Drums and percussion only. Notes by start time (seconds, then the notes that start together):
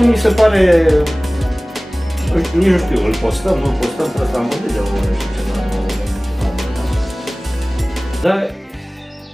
0.03 closed hi-hat
0.12 cross-stick
0.20 snare, closed hi-hat
0.30 closed hi-hat
0.37 snare, closed hi-hat, open hi-hat
0.55 kick, closed hi-hat, open hi-hat
0.64 cross-stick
0.72 closed hi-hat
0.89 kick, snare, closed hi-hat
1.06 snare, closed hi-hat
1.16 cross-stick
1.24 cross-stick, closed hi-hat, open hi-hat
1.33 snare
1.41 kick, closed hi-hat
1.50 cross-stick, snare
1.58 closed hi-hat
1.67 snare
1.75 snare, closed hi-hat
1.93 snare, closed hi-hat, open hi-hat
2.02 cross-stick
2.10 closed hi-hat
2.19 snare
2.27 kick, closed hi-hat
2.36 snare
2.44 snare, closed hi-hat
2.54 cross-stick, snare
2.62 closed hi-hat, open hi-hat
2.71 snare
2.78 closed hi-hat
2.88 cross-stick
2.96 snare, closed hi-hat
3.04 closed hi-hat
3.13 snare, closed hi-hat, open hi-hat
3.30 kick, closed hi-hat, open hi-hat
3.40 cross-stick
3.48 closed hi-hat
3.65 kick, closed hi-hat
3.74 snare
3.83 snare, closed hi-hat
3.92 cross-stick, snare
4.00 cross-stick, closed hi-hat, open hi-hat
4.09 snare
4.17 kick, closed hi-hat
4.26 cross-stick, snare
4.34 closed hi-hat
4.43 snare
4.51 snare, closed hi-hat
4.68 snare, closed hi-hat, open hi-hat
4.78 cross-stick
4.86 closed hi-hat
4.95 snare
5.03 kick, closed hi-hat
5.12 snare
5.20 snare, closed hi-hat
5.29 cross-stick, snare
5.37 snare, closed hi-hat, open hi-hat
5.46 snare, closed hi-hat
5.54 closed hi-hat
5.64 cross-stick
5.71 snare, closed hi-hat
5.81 closed hi-hat
5.89 snare, closed hi-hat, open hi-hat
6.07 kick, closed hi-hat, open hi-hat
6.16 cross-stick
6.24 closed hi-hat
6.41 kick, snare, closed hi-hat
6.58 snare, closed hi-hat
6.68 cross-stick
6.76 cross-stick, closed hi-hat, open hi-hat
6.84 snare
6.93 kick, closed hi-hat
7.02 cross-stick, snare
7.09 closed hi-hat
7.19 snare
7.27 snare, closed hi-hat
7.44 snare, closed hi-hat, open hi-hat
7.54 cross-stick
7.61 closed hi-hat
7.70 snare
7.78 kick, closed hi-hat
7.88 snare
7.96 snare, closed hi-hat
8.05 cross-stick, snare
8.13 snare, closed hi-hat, open hi-hat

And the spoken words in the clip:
mi se pare nici nu știu, îl postăm, nu-l postăm, pe ăsta am vorbit de o oră și ceva, două ore, nu știu, la da? Dar